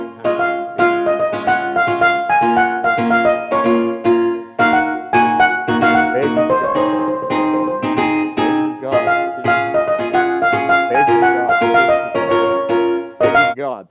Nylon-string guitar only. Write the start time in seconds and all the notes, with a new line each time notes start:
0.24 G#3 C#4 F4
0.78 G#3 C#4 F4
1.32 G#3 C#4 F4
1.47 G#3 C#4 F4
1.87 G#3 C#4 F4
2.41 A#3 C#4 F4
2.97 A#3 C#4 F4
3.51 A#3 C#4 F4
3.64 A#3 C#4 F4
4.04 A#3 C#4 F4
4.59 A#3 D#4 F#4
5.13 A#3 D#4 F#4
5.68 A#3 D#4 F#4
5.81 A#3 D#4 F#4
6.22 A#3 D#4 F#4
6.75 C4 D#4 G#4
7.30 C4 D#4 G#4
7.82 C4 D#4 G#4
7.97 C4 D#4 G#4
8.37 C4 D#4 G#4
8.91 C#4 F4 G#4
9.44 C#4 F4 G#4
9.98 C#4 F4 G#4
10.13 C#4 F4 G#4
10.52 C#4 F4 G#4
11.07 C#4 F4 A#4
11.61 C#4 F4 A#4
12.15 C#4 F4 A#4
12.30 C#4 F4 A#4
12.69 C#4 F4 A#4
13.23 C#4 F#4 A#4